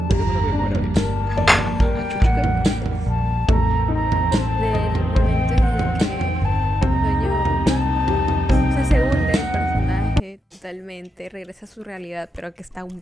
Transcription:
Already playing: F#3 A3 D4 A4 A5
0.09 G1 G3 A#3, kick, floor tom, crash
0.15 A#5
0.52 D4
0.58 A#5
0.75 floor tom
0.95 G1 A#4, snare, tambourine
1.00 A5
1.37 D5, floor tom
1.58 floor tom
1.80 A#4 G5, kick
2.22 A1 F#5, kick
2.44 floor tom
2.65 G5, snare, tambourine
2.86 floor tom
3.06 A#1 A5
3.48 A1 D#3 A3 C4 A#5, kick, floor tom
3.88 D#4
3.94 A#5
4.12 floor tom
4.31 A1 C5, snare, tambourine
4.38 A5
4.73 D#5, floor tom
4.95 floor tom
5.15 A1 C5, kick, floor tom
5.20 G5
5.58 kick
5.62 F#5
5.79 floor tom
6.00 snare, tambourine
6.05 G5
6.21 floor tom
6.41 G1 A5
6.81 C2 C3 A#3 C4 D#4, kick, floor tom
6.87 A#5
7.23 G4
7.28 A#5
7.45 floor tom
7.66 C2 C4 A5, snare, tambourine
8.07 G4, floor tom
8.28 floor tom
8.49 C2 C4 G5, kick, floor tom
8.91 D#5, kick
9.12 floor tom
9.34 F#5, snare, tambourine
9.54 floor tom
9.75 A1 G5
10.15 D2 D3 F#3 A3 D4, kick, floor tom

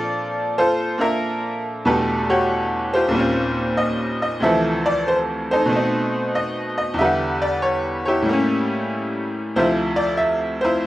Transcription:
Already playing: A#2 F3 C4 D4 F4 A4 D5
0.58 F4 A4 C5
0.98 A#3 D4 F4 A#4 E5
1.85 E2 B2 G3 A3 D4 G4 A4 B4
2.30 F#4 G4 C#5
2.94 F4 G4 C5
3.09 D#2 A#2
3.13 G3 C4
3.17 C#4 F4
3.77 D#5
4.22 D#5
4.40 D2 C3 F3 A4 C5 E5
4.46 E3
4.86 D5
5.08 C5
5.51 D#4 A4 C5
5.66 B2 A3
5.73 C4 D#4
6.35 D#5
6.78 D#5
6.94 E2 D3
6.99 G3 G4 B4 E5
7.04 F#5
7.42 D5
7.62 C#5
8.05 E4 G4 C#5
8.22 A2 G3
8.29 A#3 C#4
9.56 D2 C3 F3 E4 F4 C5 E5
9.96 D5
10.17 E5
10.61 E4 F4 C5

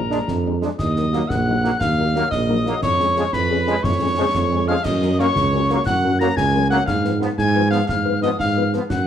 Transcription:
Already playing: A#1 A#4 A#5
0.10 F3 G#3 D4, snare
0.28 F2, concert bass drum, snare
0.46 F3 G#3 D4
0.62 F3 G#3 D4, snare
0.78 D#2 D#5 D#6, concert bass drum, snare, crash
0.96 F#3 A#3 D#4, snare
1.12 F#3 A#3 D#4, snare
1.28 A#1 F#5 F#6, concert bass drum, snare
1.48 F#3 A#3 D#4
1.63 F#3 A#3 D#4, snare
1.80 D#2 F5 F6, concert bass drum, snare
1.99 F#3 A#3 D#4
2.15 F#3 A#3 D#4, snare
2.31 A#1 D#5 D#6, concert bass drum, snare
2.49 F#3 A#3 D#4
2.66 F#3 A#3 D#4, snare
2.82 F2 C#5 C#6, concert bass drum, snare, crash
3.00 G#3 C#4 G#4, snare
3.16 F3 G#3 C#4 G#4, snare
3.32 F2 B4 B5, concert bass drum, snare
3.51 G#3 C#4 G#4
3.67 F3 G#3 C#4 G#4, snare
3.83 F2 C#5 C#6, concert bass drum, snare
4.01 G#3 C#4 G#4
4.16 F3 G#3 C#4 G#4
4.34 F2, concert bass drum, snare
4.52 G#3 C#4 G#4
4.67 F3 G#3 C#4 G#4 F5 F6
4.84 F#2 D#5 D#6, concert bass drum, snare, crash
5.02 F#3 C#4 A#4, snare
5.18 F#3 A#3 C#4 A#4 C#5 C#6, snare
5.35 C#2, concert bass drum, snare
5.53 F#3 C#4 A#4
5.69 F#3 A#3 C#4 A#4, snare
5.85 F#2 F#5 F#6, concert bass drum, snare
6.04 F#3 C#4 A#4
6.19 F#3 A#3 C#4 A#4 A#5 A#6, snare
6.37 C#2 G#5 G#6, concert bass drum, snare
6.54 F#3 C#4 A#4
6.70 F#3 A#3 C#4 A#4 F#5 F#6, snare
6.86 G#2 F5 F6, concert bass drum, snare, crash
7.04 F3 B3 B4, snare
7.20 F3 B3 B4, snare
7.38 G#2 G#5 G#6, concert bass drum, snare
7.55 F3 B3 B4
7.70 F3 B3 B4 F5 F6, snare
7.87 G#2 F5 F6, concert bass drum, snare
8.06 F3 B3 B4
8.22 F3 B3 B4 D#5 D#6, snare
8.39 G#2 F5 F6, concert bass drum, snare
8.56 F3 B3 B4
8.73 F3 B3 B4, snare
8.90 F#2 F#5 F#6, concert bass drum, snare, crash

